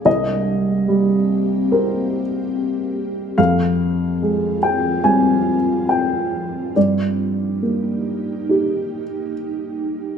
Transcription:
<<
  \new Staff \with { instrumentName = "Upright piano" } { \time 4/4 \key f \dorian \tempo 4 = 72 ees''1 | f''4. g''8 aes''4 g''4 | d''2. r4 | }
  \new Staff \with { instrumentName = "Upright piano" } { \time 4/4 \key f \dorian c,4 g4 <c' bes'>2 | f,4 aes4 <g c'>2 | g,4 bes4 <ees' g'>2 | }
  \new Staff \with { instrumentName = "Ambient pad" } { \time 4/4 \key f \dorian <bes c' g'>1 | <f c' f'>1 | <bes ees' g'>1 | }
>>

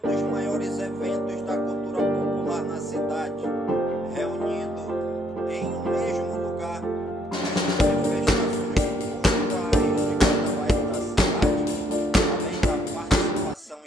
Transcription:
<<
  \new Staff \with { instrumentName = "Felt piano" } { \time 4/4 \key g \minor \tempo 4 = 124 << { r1 | r2. f''8 g''8 | r1 | r2 r8 <a' f''>8 <ees'' c'''>8 g''8~ |
g''8 r2. r8 | r2 r8 <f' d''>8 <bes' g''>4 | r1 | } \\ { <bes d' g' d''>8 <bes d' g' bes'>8 <bes d' g' bes'>8. r16 <bes d' g' cis'' d''>8. r16 <bes d' g' d''>8. r16 | <bes d' g' d''>8 <bes d' g' d''>8 <bes d' g' a'>8. r16 <bes d' g' d''>8. r16 <bes d' g' a'>8 <a f' g' c''>8~ | <a f' g' c''>8 <a f' g' d''>8 <a f' g' ees''>8. r16 <a f' g' c''>8. r16 <a f' g' c''>8. r16 | <a f' g' c''>8 <a f' g' c''>8 <a f' g' c''>8. r16 <a f' g' a'>8. r4 r16 |
<bes d' g' d''>8 <bes d' g' bes'>8 <bes d' g' a'>8. r16 <bes d' g' d''>8. r16 <bes d' g' bes'>8. r16 | <bes d' g' a'>8 <bes d' g' d''>8 <bes d' g' d''>8. r16 <bes d' g' d''>8. r8. <a d' f' d''>8~ | <a d' f' d''>8 <a d' f' d''>8 <a d' f' a'>8. r16 <a d' f' d''>8. r16 <a d' f' g'>8. r16 | } >> }
  \new Staff \with { instrumentName = "Felt piano" } { \clef bass \time 4/4 \key g \minor <g,, g,>1 | <g,, g,>2.~ <g,, g,>8 <f,, f,>8~ | <f,, f,>2.~ <f,, f,>8 <f,, f,>8~ | <f,, f,>2.~ <f,, f,>8 r8 |
<g,, g,>1 | <g,, g,>2.~ <g,, g,>8 <d, d>8~ | <d, d>2.~ <d, d>8 <d, d>8 | }
  \new DrumStaff \with { instrumentName = "Drums" } \drummode { \time 4/4 r4 r4 r4 r4 | r4 r4 r4 r4 | r4 r4 r4 r4 | r4 r4 r4 sn16 sn16 sn16 sn16 |
<hh bd>8 hh8 <hc hh bd sn>8 hh8 <hh bd>8 hh8 <hc hh bd sn>8 hh8 | <hh bd>8 hh8 <hc hh bd sn>8 hh8 <hh bd>8 hh8 <hc hh bd sn>8 <hh bd>8 | hh8 hh8 <hc hh bd sn>8 hh16 sn16 <hh bd>8 hh8 <hc hh bd sn>8 hh8 | }
>>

